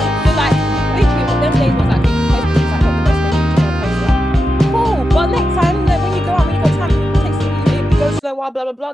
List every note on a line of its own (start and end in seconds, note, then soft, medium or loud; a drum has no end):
0.00 0.16 G#1 loud
0.00 0.38 G#3 medium
0.00 0.39 C4 medium
0.00 0.49 C4 medium
0.00 0.99 C4 medium
0.00 0.38 D#4 medium
0.00 0.99 D#4 medium
0.00 1.05 D#4 medium
0.00 0.25 G4 loud
0.00 1.00 G#4 medium
0.00 0.37 A#4 medium
0.00 1.00 A#4 medium
0.00 hi-hat pedal medium
0.00 open hi-hat loud
0.25 0.46 G#1 loud
0.25 0.50 F4 medium
0.25 kick medium
0.25 hi-hat pedal medium
0.25 open hi-hat medium
0.38 0.74 G#3 medium
0.38 0.75 C4 medium
0.38 0.76 D#4 medium
0.38 0.76 A#4 medium
0.50 0.72 G#1 loud
0.50 1.03 C4 medium
0.50 0.98 G4 medium
0.50 snare loud
0.50 clap medium
0.50 hi-hat pedal medium
0.50 open hi-hat medium
0.76 0.98 G#1 loud
0.76 1.01 G#3 medium
0.76 1.02 C4 medium
0.76 1.02 D#4 medium
0.76 1.03 A#4 medium
0.76 hi-hat pedal medium
0.76 open hi-hat medium
1.01 1.23 A#1 loud
1.01 1.15 A#2 medium
1.01 1.15 D3 medium
1.01 1.15 F3 medium
1.01 1.14 A#3 medium
1.01 2.02 C4 medium
1.01 1.14 C4 medium
1.01 2.02 D4 medium
1.01 1.54 D4 loud
1.01 1.54 D4 medium
1.01 2.02 F4 medium
1.01 1.13 F4 medium
1.01 1.27 G4 medium
1.01 2.03 A#4 medium
1.01 kick medium
1.01 clap medium
1.01 hi-hat pedal medium
1.01 open hi-hat medium
1.15 1.66 A#2 medium
1.15 1.66 D3 medium
1.15 1.66 F3 medium
1.15 1.67 A#3 medium
1.15 1.66 C4 medium
1.15 1.64 F4 medium
1.28 1.49 A#1 loud
1.28 1.79 F4 medium
1.28 hi-hat pedal medium
1.28 open hi-hat medium
1.53 1.75 A#1 loud
1.53 2.00 C4 medium
1.53 snare medium
1.53 clap medium
1.66 2.04 F3 medium
1.66 2.03 A#3 medium
1.66 2.04 C4 medium
1.66 2.04 F4 medium
1.66 high tom medium
1.79 2.00 A#1 loud
1.79 2.04 G4 medium
1.79 mid tom loud
1.92 floor tom loud
2.03 2.25 D#2 loud
2.03 2.42 D#3 medium
2.03 2.42 G3 medium
2.03 4.14 A#3 medium
2.03 2.43 A#3 medium
2.03 4.04 C4 medium
2.03 2.42 C4 medium
2.03 4.04 D#4 medium
2.03 2.41 G4 medium
2.03 4.05 G4 medium
2.03 2.29 A#4 loud
2.03 2.46 A#4 loud
2.03 kick loud
2.03 closed hi-hat medium
2.30 2.55 G4 medium
2.30 kick medium
2.30 closed hi-hat medium
2.42 2.53 D#2 medium
2.42 2.68 A#3 soft
2.42 2.67 C4 soft
2.42 2.66 G4 medium
2.42 2.81 G4 medium
2.55 2.76 D#2 medium
2.55 2.80 A#4 medium
2.55 snare loud
2.55 clap medium
2.55 closed hi-hat medium
2.68 3.31 A#3 soft
2.68 3.32 C4 soft
2.68 3.33 G4 medium
2.81 3.02 D#2 medium
2.81 3.09 F4 medium
2.81 3.06 A#4 medium
2.81 kick loud
2.81 closed hi-hat medium
3.06 3.27 D#2 loud
3.06 3.31 G4 medium
3.06 3.33 G4 loud
3.06 kick medium
3.06 closed hi-hat medium
3.31 3.53 D#2 medium
3.31 3.55 G3 medium
3.31 3.56 A#3 medium
3.31 3.57 C4 medium
3.31 3.60 D#4 medium
3.31 3.58 G4 medium
3.31 3.56 A#4 medium
3.31 closed hi-hat medium
3.57 3.78 D#2 loud
3.57 3.81 G3 medium
3.57 3.82 A#3 medium
3.57 3.83 C4 medium
3.57 3.86 F4 medium
3.57 3.84 G4 medium
3.57 3.82 A#4 medium
3.57 snare loud
3.57 clap medium
3.57 closed hi-hat medium
3.82 4.04 A#1 medium
3.82 4.08 G3 medium
3.82 4.08 A#3 medium
3.82 4.07 C4 medium
3.82 4.35 G4 medium
3.82 4.08 G4 medium
3.82 4.08 G#4 medium
3.82 open hi-hat medium
4.07 4.30 C2 loud
4.07 4.47 C3 medium
4.07 4.47 D#3 medium
4.07 5.83 C4 medium
4.07 4.61 C4 loud
4.07 4.47 C4 medium
4.07 5.84 D#4 medium
4.07 4.46 D#4 medium
4.07 4.33 G4 loud
4.07 4.45 G4 loud
4.07 5.85 G4 medium
4.07 kick loud
4.07 closed hi-hat medium
4.34 4.59 F4 medium
4.34 kick medium
4.34 closed hi-hat medium
4.46 4.57 C2 medium
4.46 4.73 C4 soft
4.46 4.72 D#4 medium
4.46 4.71 G4 medium
4.59 4.80 C2 medium
4.59 5.12 G4 loud
4.59 5.08 G4 medium
4.59 snare loud
4.59 clap medium
4.59 closed hi-hat medium
4.72 5.36 C4 medium
4.72 5.36 D#4 medium
4.72 5.38 G4 medium
4.85 5.06 C2 loud
4.85 closed hi-hat medium
5.10 5.32 C2 medium
5.10 5.63 F4 loud
5.10 5.36 G4 medium
5.10 kick medium
5.10 closed hi-hat medium
5.36 5.57 C2 medium
5.36 5.61 D#3 medium
5.36 5.61 C4 medium
5.36 5.62 D#4 medium
5.36 5.84 F4 medium
5.36 5.63 G4 medium
5.36 closed hi-hat medium
5.62 5.83 C2 loud
5.62 5.87 D#3 medium
5.62 5.87 C4 medium
5.62 5.88 D#4 medium
5.62 5.88 G4 medium
5.62 snare medium
5.62 clap medium
5.62 closed hi-hat medium
5.86 6.29 G1 medium
5.86 6.12 G3 medium
5.86 7.87 A#3 medium
5.86 6.12 A#3 medium
5.86 7.88 D4 medium
5.86 6.61 D4 medium
5.86 6.13 D4 medium
5.86 6.12 G4 medium
5.86 7.89 G4 medium
5.86 6.12 A#4 medium
5.86 kick loud
5.86 open hi-hat medium
6.12 6.51 G2 medium
6.12 6.51 D3 loud
6.12 6.51 G3 medium
6.12 6.51 A#3 medium
6.12 6.51 D4 medium
6.12 6.38 A#4 loud
6.12 6.51 A#4 loud
6.12 closed hi-hat medium
6.38 6.63 G4 medium
6.38 kick loud
6.38 closed hi-hat medium
6.51 6.62 G1 medium
6.51 6.78 G3 medium
6.51 6.77 A#3 medium
6.51 6.77 D4 medium
6.51 6.76 A#4 medium
6.63 6.85 G1 medium
6.63 7.12 G4 medium
6.63 6.87 A#4 medium
6.63 snare loud
6.63 clap medium
6.63 closed hi-hat medium
6.77 7.40 G3 soft
6.77 7.41 A#3 medium
6.77 7.41 D4 medium
6.77 7.43 A#4 medium
6.89 7.11 G1 medium
6.89 7.14 A#4 medium
6.89 kick medium
6.89 closed hi-hat medium
7.14 7.36 G1 medium
7.14 7.42 D#4 loud
7.14 7.40 G4 medium
7.14 kick medium
7.14 closed hi-hat medium
7.40 7.62 G1 loud
7.40 7.65 G3 medium
7.40 7.66 A#3 medium
7.40 7.67 D4 medium
7.40 7.65 A#4 medium
7.40 7.67 A#4 medium
7.40 closed hi-hat medium
7.66 7.88 G1 medium
7.66 7.91 G3 medium
7.66 7.92 A#3 medium
7.66 7.93 D4 medium
7.66 7.90 F4 medium
7.66 7.92 A#4 medium
7.66 7.93 A#4 medium
7.66 snare loud
7.66 clap medium
7.66 closed hi-hat medium
7.90 8.19 G#1 loud
7.90 8.16 G#3 medium
7.90 8.19 A#3 medium
7.90 8.19 C4 medium
7.90 8.17 C4 medium
7.90 8.19 D#4 medium
7.90 8.17 D#4 medium
7.90 8.17 G#4 medium
7.90 8.19 G#4 medium
7.90 8.18 A#4 medium
7.90 kick loud
7.90 open hi-hat medium